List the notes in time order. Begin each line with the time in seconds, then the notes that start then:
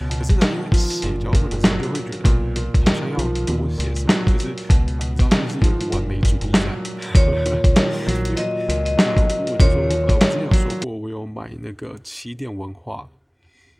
Already playing: C#2 B2
0.10 B2, closed hi-hat
0.29 kick, closed hi-hat
0.41 D#3, snare, closed hi-hat
0.72 F3, kick, closed hi-hat
0.90 closed hi-hat
1.02 F#1 A#2, closed hi-hat
1.33 A#2, kick, closed hi-hat
1.51 F#1, closed hi-hat
1.63 F#3, snare, closed hi-hat
1.83 closed hi-hat
1.95 closed hi-hat
2.12 closed hi-hat
2.24 B1 A#2, kick, closed hi-hat
2.56 A#2, closed hi-hat
2.74 C#2, kick, closed hi-hat
2.86 D#3, snare, closed hi-hat
3.17 B1 F3, closed hi-hat
3.35 closed hi-hat
3.47 D#2 A#2, closed hi-hat
3.78 C#2 A#2, closed hi-hat
3.96 closed hi-hat
4.07 F#3, snare, closed hi-hat
4.27 kick, closed hi-hat
4.40 closed hi-hat
4.58 closed hi-hat
4.69 C#2 B2, kick, closed hi-hat
4.88 closed hi-hat
4.99 B2, closed hi-hat
5.19 kick, closed hi-hat
5.31 D#3, snare, closed hi-hat
5.50 closed hi-hat
5.62 F3, kick, closed hi-hat
5.81 closed hi-hat
5.92 F#1 A#2, closed hi-hat
6.23 A#2, kick, closed hi-hat
6.41 F#1, closed hi-hat
6.53 F#3, snare, closed hi-hat
6.85 closed hi-hat
7.02 closed hi-hat
7.15 D#2 A#2 C#5, kick, closed hi-hat
7.46 A#2, closed hi-hat
7.64 C#2, kick, closed hi-hat
7.75 D#3, snare, closed hi-hat
8.07 A#1 F#3, closed hi-hat
8.25 closed hi-hat
8.37 A#2 D#5, closed hi-hat
8.68 C#2 A#2, closed hi-hat
8.86 D#5, closed hi-hat
8.97 F#3, snare, closed hi-hat
9.17 kick, closed hi-hat
9.30 closed hi-hat
9.47 closed hi-hat
9.60 D#2 A#2 C#5, kick, closed hi-hat
9.90 A#2, closed hi-hat
10.09 kick, closed hi-hat
10.21 D#3, snare, closed hi-hat
10.51 F#3, kick, closed hi-hat
10.70 closed hi-hat
10.81 A#2